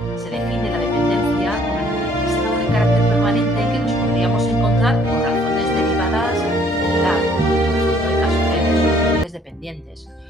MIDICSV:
0, 0, Header, 1, 11, 480
1, 0, Start_track
1, 0, Key_signature, -2, "major"
1, 0, Tempo, 593472
1, 255, Time_signature, 4, 2, 24, 8
1, 3604, Tempo, 585938
1, 7519, End_track
2, 0, Start_track
2, 0, Title_t, "Flute"
2, 0, Program_c, 0, 73
2, 255, Note_on_c, 0, 77, 44
2, 736, Note_on_c, 0, 82, 42
2, 749, Note_off_c, 0, 77, 0
2, 978, Note_off_c, 0, 82, 0
2, 983, Note_on_c, 0, 81, 36
2, 1037, Note_off_c, 0, 81, 0
2, 1226, Note_on_c, 0, 79, 41
2, 1698, Note_on_c, 0, 77, 39
2, 1711, Note_off_c, 0, 79, 0
2, 2168, Note_off_c, 0, 77, 0
2, 2173, Note_on_c, 0, 77, 46
2, 3576, Note_off_c, 0, 77, 0
2, 3606, Note_on_c, 0, 77, 45
2, 4079, Note_off_c, 0, 77, 0
2, 4088, Note_on_c, 0, 79, 49
2, 5049, Note_on_c, 0, 77, 47
2, 5061, Note_off_c, 0, 79, 0
2, 5782, Note_off_c, 0, 77, 0
2, 6005, Note_on_c, 0, 79, 52
2, 6455, Note_off_c, 0, 79, 0
2, 6484, Note_on_c, 0, 79, 50
2, 6968, Note_on_c, 0, 77, 53
2, 6980, Note_off_c, 0, 79, 0
2, 7438, Note_on_c, 0, 75, 55
2, 7451, Note_off_c, 0, 77, 0
2, 7519, Note_off_c, 0, 75, 0
2, 7519, End_track
3, 0, Start_track
3, 0, Title_t, "Violin section"
3, 0, Program_c, 1, 48
3, 6, Note_on_c, 1, 74, 29
3, 247, Note_off_c, 1, 74, 0
3, 257, Note_on_c, 1, 74, 37
3, 370, Note_off_c, 1, 74, 0
3, 378, Note_on_c, 1, 77, 35
3, 499, Note_off_c, 1, 77, 0
3, 507, Note_on_c, 1, 74, 30
3, 624, Note_off_c, 1, 74, 0
3, 628, Note_on_c, 1, 77, 35
3, 744, Note_off_c, 1, 77, 0
3, 747, Note_on_c, 1, 74, 35
3, 855, Note_off_c, 1, 74, 0
3, 869, Note_on_c, 1, 77, 34
3, 984, Note_off_c, 1, 77, 0
3, 992, Note_on_c, 1, 74, 40
3, 1106, Note_off_c, 1, 74, 0
3, 1112, Note_on_c, 1, 77, 36
3, 1222, Note_off_c, 1, 77, 0
3, 1232, Note_on_c, 1, 77, 43
3, 1338, Note_off_c, 1, 77, 0
3, 1359, Note_on_c, 1, 75, 36
3, 1469, Note_off_c, 1, 75, 0
3, 1471, Note_on_c, 1, 77, 34
3, 1584, Note_off_c, 1, 77, 0
3, 1588, Note_on_c, 1, 75, 32
3, 1702, Note_off_c, 1, 75, 0
3, 1707, Note_on_c, 1, 77, 40
3, 1813, Note_off_c, 1, 77, 0
3, 1824, Note_on_c, 1, 75, 37
3, 1939, Note_off_c, 1, 75, 0
3, 1942, Note_on_c, 1, 77, 33
3, 2058, Note_off_c, 1, 77, 0
3, 2062, Note_on_c, 1, 75, 36
3, 2177, Note_off_c, 1, 75, 0
3, 2184, Note_on_c, 1, 77, 38
3, 2290, Note_off_c, 1, 77, 0
3, 2299, Note_on_c, 1, 74, 38
3, 2414, Note_off_c, 1, 74, 0
3, 2423, Note_on_c, 1, 77, 34
3, 2535, Note_off_c, 1, 77, 0
3, 2539, Note_on_c, 1, 74, 38
3, 2653, Note_off_c, 1, 74, 0
3, 2661, Note_on_c, 1, 77, 41
3, 2765, Note_off_c, 1, 77, 0
3, 2777, Note_on_c, 1, 74, 36
3, 2885, Note_on_c, 1, 77, 42
3, 2891, Note_off_c, 1, 74, 0
3, 3005, Note_off_c, 1, 77, 0
3, 3008, Note_on_c, 1, 74, 38
3, 3126, Note_on_c, 1, 77, 45
3, 3127, Note_off_c, 1, 74, 0
3, 3238, Note_off_c, 1, 77, 0
3, 3253, Note_on_c, 1, 74, 37
3, 3366, Note_on_c, 1, 77, 35
3, 3369, Note_off_c, 1, 74, 0
3, 3481, Note_on_c, 1, 74, 37
3, 3486, Note_off_c, 1, 77, 0
3, 3602, Note_on_c, 1, 77, 40
3, 3603, Note_off_c, 1, 74, 0
3, 3716, Note_off_c, 1, 77, 0
3, 3722, Note_on_c, 1, 74, 37
3, 3845, Note_off_c, 1, 74, 0
3, 3848, Note_on_c, 1, 77, 37
3, 3965, Note_on_c, 1, 74, 38
3, 3968, Note_off_c, 1, 77, 0
3, 4087, Note_off_c, 1, 74, 0
3, 4091, Note_on_c, 1, 79, 37
3, 4201, Note_off_c, 1, 79, 0
3, 4208, Note_on_c, 1, 75, 40
3, 4327, Note_on_c, 1, 79, 36
3, 4329, Note_off_c, 1, 75, 0
3, 4448, Note_off_c, 1, 79, 0
3, 4448, Note_on_c, 1, 75, 42
3, 4563, Note_on_c, 1, 79, 40
3, 4569, Note_off_c, 1, 75, 0
3, 4677, Note_off_c, 1, 79, 0
3, 4689, Note_on_c, 1, 75, 38
3, 4807, Note_on_c, 1, 79, 43
3, 4808, Note_off_c, 1, 75, 0
3, 4927, Note_off_c, 1, 79, 0
3, 4927, Note_on_c, 1, 75, 41
3, 5046, Note_off_c, 1, 75, 0
3, 5053, Note_on_c, 1, 77, 44
3, 5161, Note_off_c, 1, 77, 0
3, 5173, Note_on_c, 1, 74, 40
3, 5289, Note_off_c, 1, 74, 0
3, 5293, Note_on_c, 1, 77, 42
3, 5408, Note_on_c, 1, 74, 37
3, 5409, Note_off_c, 1, 77, 0
3, 5526, Note_on_c, 1, 77, 43
3, 5527, Note_off_c, 1, 74, 0
3, 5638, Note_off_c, 1, 77, 0
3, 5652, Note_on_c, 1, 74, 41
3, 5769, Note_off_c, 1, 74, 0
3, 5775, Note_on_c, 1, 77, 42
3, 5891, Note_off_c, 1, 77, 0
3, 5896, Note_on_c, 1, 74, 46
3, 6012, Note_off_c, 1, 74, 0
3, 6013, Note_on_c, 1, 67, 49
3, 6122, Note_off_c, 1, 67, 0
3, 6135, Note_on_c, 1, 70, 47
3, 6251, Note_off_c, 1, 70, 0
3, 6258, Note_on_c, 1, 67, 43
3, 6373, Note_off_c, 1, 67, 0
3, 6378, Note_on_c, 1, 70, 42
3, 6493, Note_off_c, 1, 70, 0
3, 6500, Note_on_c, 1, 67, 47
3, 6607, Note_off_c, 1, 67, 0
3, 6615, Note_on_c, 1, 70, 45
3, 6733, Note_off_c, 1, 70, 0
3, 6735, Note_on_c, 1, 67, 51
3, 6853, Note_off_c, 1, 67, 0
3, 6857, Note_on_c, 1, 70, 52
3, 6973, Note_off_c, 1, 70, 0
3, 6977, Note_on_c, 1, 67, 55
3, 7084, Note_off_c, 1, 67, 0
3, 7099, Note_on_c, 1, 70, 48
3, 7213, Note_off_c, 1, 70, 0
3, 7213, Note_on_c, 1, 67, 49
3, 7329, Note_off_c, 1, 67, 0
3, 7332, Note_on_c, 1, 70, 47
3, 7449, Note_off_c, 1, 70, 0
3, 7456, Note_on_c, 1, 67, 54
3, 7519, Note_off_c, 1, 67, 0
3, 7519, End_track
4, 0, Start_track
4, 0, Title_t, "Violin section"
4, 0, Program_c, 2, 48
4, 255, Note_on_c, 2, 70, 41
4, 320, Note_off_c, 2, 70, 0
4, 495, Note_on_c, 2, 74, 56
4, 1204, Note_off_c, 2, 74, 0
4, 1220, Note_on_c, 2, 75, 50
4, 1284, Note_off_c, 2, 75, 0
4, 1455, Note_on_c, 2, 77, 53
4, 2157, Note_off_c, 2, 77, 0
4, 2169, Note_on_c, 2, 74, 49
4, 2884, Note_off_c, 2, 74, 0
4, 2890, Note_on_c, 2, 72, 52
4, 3123, Note_off_c, 2, 72, 0
4, 3133, Note_on_c, 2, 70, 51
4, 3836, Note_off_c, 2, 70, 0
4, 4094, Note_on_c, 2, 75, 52
4, 4315, Note_off_c, 2, 75, 0
4, 4334, Note_on_c, 2, 79, 66
4, 5049, Note_off_c, 2, 79, 0
4, 5053, Note_on_c, 2, 80, 55
4, 5284, Note_off_c, 2, 80, 0
4, 5289, Note_on_c, 2, 82, 60
4, 6009, Note_off_c, 2, 82, 0
4, 6010, Note_on_c, 2, 79, 62
4, 6731, Note_off_c, 2, 79, 0
4, 6736, Note_on_c, 2, 77, 69
4, 6973, Note_off_c, 2, 77, 0
4, 6977, Note_on_c, 2, 75, 68
4, 7519, Note_off_c, 2, 75, 0
4, 7519, End_track
5, 0, Start_track
5, 0, Title_t, "Clarinet"
5, 0, Program_c, 3, 71
5, 255, Note_on_c, 3, 74, 43
5, 739, Note_on_c, 3, 77, 41
5, 752, Note_off_c, 3, 74, 0
5, 1214, Note_off_c, 3, 77, 0
5, 1219, Note_on_c, 3, 75, 41
5, 1694, Note_on_c, 3, 74, 42
5, 1706, Note_off_c, 3, 75, 0
5, 1930, Note_on_c, 3, 72, 45
5, 1942, Note_off_c, 3, 74, 0
5, 2176, Note_on_c, 3, 70, 41
5, 2189, Note_off_c, 3, 72, 0
5, 3130, Note_on_c, 3, 74, 39
5, 3142, Note_off_c, 3, 70, 0
5, 3603, Note_off_c, 3, 74, 0
5, 3607, Note_on_c, 3, 74, 41
5, 3843, Note_off_c, 3, 74, 0
5, 3847, Note_on_c, 3, 72, 45
5, 4086, Note_on_c, 3, 70, 50
5, 4099, Note_off_c, 3, 72, 0
5, 5779, Note_off_c, 3, 70, 0
5, 6009, Note_on_c, 3, 70, 52
5, 6491, Note_on_c, 3, 75, 53
5, 6503, Note_off_c, 3, 70, 0
5, 6732, Note_on_c, 3, 74, 49
5, 6744, Note_off_c, 3, 75, 0
5, 6968, Note_off_c, 3, 74, 0
5, 6973, Note_on_c, 3, 72, 56
5, 7206, Note_on_c, 3, 70, 65
5, 7218, Note_off_c, 3, 72, 0
5, 7445, Note_off_c, 3, 70, 0
5, 7449, Note_on_c, 3, 70, 55
5, 7519, Note_off_c, 3, 70, 0
5, 7519, End_track
6, 0, Start_track
6, 0, Title_t, "Cello section"
6, 0, Program_c, 4, 48
6, 254, Note_on_c, 4, 58, 53
6, 481, Note_off_c, 4, 58, 0
6, 496, Note_on_c, 4, 62, 61
6, 1217, Note_on_c, 4, 63, 59
6, 1219, Note_off_c, 4, 62, 0
6, 1459, Note_off_c, 4, 63, 0
6, 1460, Note_on_c, 4, 65, 64
6, 2172, Note_on_c, 4, 62, 55
6, 2173, Note_off_c, 4, 65, 0
6, 2871, Note_off_c, 4, 62, 0
6, 2883, Note_on_c, 4, 60, 60
6, 3124, Note_off_c, 4, 60, 0
6, 3125, Note_on_c, 4, 58, 51
6, 3832, Note_off_c, 4, 58, 0
6, 4090, Note_on_c, 4, 63, 59
6, 4313, Note_off_c, 4, 63, 0
6, 4326, Note_on_c, 4, 67, 59
6, 5045, Note_off_c, 4, 67, 0
6, 5046, Note_on_c, 4, 68, 70
6, 5285, Note_off_c, 4, 68, 0
6, 5285, Note_on_c, 4, 70, 75
6, 5993, Note_off_c, 4, 70, 0
6, 6007, Note_on_c, 4, 67, 71
6, 6715, Note_off_c, 4, 67, 0
6, 6730, Note_on_c, 4, 65, 73
6, 6970, Note_off_c, 4, 65, 0
6, 6973, Note_on_c, 4, 63, 81
6, 7519, Note_off_c, 4, 63, 0
6, 7519, End_track
7, 0, Start_track
7, 0, Title_t, "Viola section"
7, 0, Program_c, 5, 48
7, 2, Note_on_c, 5, 53, 33
7, 3, Note_on_c, 5, 70, 35
7, 249, Note_off_c, 5, 53, 0
7, 249, Note_off_c, 5, 70, 0
7, 256, Note_on_c, 5, 58, 48
7, 482, Note_off_c, 5, 58, 0
7, 496, Note_on_c, 5, 62, 51
7, 1205, Note_off_c, 5, 62, 0
7, 1217, Note_on_c, 5, 63, 54
7, 1456, Note_on_c, 5, 65, 59
7, 1458, Note_off_c, 5, 63, 0
7, 2171, Note_off_c, 5, 65, 0
7, 2173, Note_on_c, 5, 62, 54
7, 2872, Note_off_c, 5, 62, 0
7, 2887, Note_on_c, 5, 60, 46
7, 3126, Note_off_c, 5, 60, 0
7, 3130, Note_on_c, 5, 58, 55
7, 3849, Note_off_c, 5, 58, 0
7, 4093, Note_on_c, 5, 63, 52
7, 4159, Note_off_c, 5, 63, 0
7, 4333, Note_on_c, 5, 67, 55
7, 5034, Note_off_c, 5, 67, 0
7, 5050, Note_on_c, 5, 68, 62
7, 5287, Note_off_c, 5, 68, 0
7, 5287, Note_on_c, 5, 70, 72
7, 5994, Note_off_c, 5, 70, 0
7, 6007, Note_on_c, 5, 67, 72
7, 6715, Note_off_c, 5, 67, 0
7, 6731, Note_on_c, 5, 65, 63
7, 6965, Note_off_c, 5, 65, 0
7, 6971, Note_on_c, 5, 63, 76
7, 7519, Note_off_c, 5, 63, 0
7, 7519, End_track
8, 0, Start_track
8, 0, Title_t, "Bassoon"
8, 0, Program_c, 6, 70
8, 258, Note_on_c, 6, 60, 36
8, 741, Note_on_c, 6, 58, 41
8, 753, Note_off_c, 6, 60, 0
8, 1218, Note_on_c, 6, 57, 41
8, 1230, Note_off_c, 6, 58, 0
8, 1692, Note_off_c, 6, 57, 0
8, 1697, Note_on_c, 6, 57, 38
8, 2176, Note_on_c, 6, 58, 43
8, 2188, Note_off_c, 6, 57, 0
8, 2407, Note_off_c, 6, 58, 0
8, 2412, Note_on_c, 6, 58, 42
8, 3127, Note_on_c, 6, 60, 49
8, 3139, Note_off_c, 6, 58, 0
8, 3368, Note_on_c, 6, 58, 38
8, 3380, Note_off_c, 6, 60, 0
8, 4086, Note_off_c, 6, 58, 0
8, 4091, Note_on_c, 6, 58, 44
8, 4572, Note_on_c, 6, 60, 53
8, 4584, Note_off_c, 6, 58, 0
8, 4812, Note_on_c, 6, 58, 50
8, 4824, Note_off_c, 6, 60, 0
8, 5053, Note_on_c, 6, 56, 49
8, 5066, Note_off_c, 6, 58, 0
8, 5361, Note_off_c, 6, 56, 0
8, 5529, Note_on_c, 6, 60, 54
8, 6011, Note_on_c, 6, 58, 51
8, 6023, Note_off_c, 6, 60, 0
8, 6251, Note_on_c, 6, 57, 53
8, 6263, Note_off_c, 6, 58, 0
8, 7455, Note_on_c, 6, 55, 55
8, 7467, Note_off_c, 6, 57, 0
8, 7519, Note_off_c, 6, 55, 0
8, 7519, End_track
9, 0, Start_track
9, 0, Title_t, "French horn section"
9, 0, Program_c, 7, 60
9, 257, Note_on_c, 7, 58, 44
9, 257, Note_on_c, 7, 65, 52
9, 1189, Note_off_c, 7, 58, 0
9, 1189, Note_off_c, 7, 65, 0
9, 1224, Note_on_c, 7, 57, 39
9, 1225, Note_on_c, 7, 63, 40
9, 2143, Note_off_c, 7, 57, 0
9, 2143, Note_off_c, 7, 63, 0
9, 2177, Note_on_c, 7, 62, 47
9, 2179, Note_on_c, 7, 58, 51
9, 4057, Note_off_c, 7, 62, 0
9, 4091, Note_on_c, 7, 63, 52
9, 5015, Note_off_c, 7, 63, 0
9, 5017, Note_off_c, 7, 58, 0
9, 5041, Note_on_c, 7, 56, 48
9, 5043, Note_on_c, 7, 62, 49
9, 5861, Note_off_c, 7, 56, 0
9, 5861, Note_off_c, 7, 62, 0
9, 6000, Note_on_c, 7, 55, 62
9, 6002, Note_on_c, 7, 58, 64
9, 7519, Note_off_c, 7, 55, 0
9, 7519, Note_off_c, 7, 58, 0
9, 7519, End_track
10, 0, Start_track
10, 0, Title_t, "Timpani"
10, 0, Program_c, 8, 47
10, 2173, Note_on_c, 8, 46, 55
10, 2853, Note_off_c, 8, 46, 0
10, 6007, Note_on_c, 8, 51, 59
10, 6697, Note_off_c, 8, 51, 0
10, 7519, End_track
11, 0, Start_track
11, 0, Title_t, "Double bass section"
11, 0, Program_c, 10, 48
11, 5, Note_on_c, 10, 34, 31
11, 70, Note_off_c, 10, 34, 0
11, 258, Note_on_c, 10, 34, 43
11, 684, Note_off_c, 10, 34, 0
11, 743, Note_on_c, 10, 34, 44
11, 1165, Note_off_c, 10, 34, 0
11, 1225, Note_on_c, 10, 36, 45
11, 1644, Note_off_c, 10, 36, 0
11, 1702, Note_on_c, 10, 36, 48
11, 2120, Note_off_c, 10, 36, 0
11, 2176, Note_on_c, 10, 34, 47
11, 2593, Note_off_c, 10, 34, 0
11, 2650, Note_on_c, 10, 34, 47
11, 3070, Note_off_c, 10, 34, 0
11, 3129, Note_on_c, 10, 34, 51
11, 3550, Note_off_c, 10, 34, 0
11, 3608, Note_on_c, 10, 34, 53
11, 4032, Note_off_c, 10, 34, 0
11, 4091, Note_on_c, 10, 39, 47
11, 4514, Note_off_c, 10, 39, 0
11, 4573, Note_on_c, 10, 39, 48
11, 4992, Note_off_c, 10, 39, 0
11, 5051, Note_on_c, 10, 41, 59
11, 5471, Note_off_c, 10, 41, 0
11, 5527, Note_on_c, 10, 41, 52
11, 5952, Note_off_c, 10, 41, 0
11, 6011, Note_on_c, 10, 39, 57
11, 6434, Note_off_c, 10, 39, 0
11, 6492, Note_on_c, 10, 39, 60
11, 6915, Note_off_c, 10, 39, 0
11, 6973, Note_on_c, 10, 39, 60
11, 7391, Note_off_c, 10, 39, 0
11, 7447, Note_on_c, 10, 39, 64
11, 7519, Note_off_c, 10, 39, 0
11, 7519, End_track
0, 0, End_of_file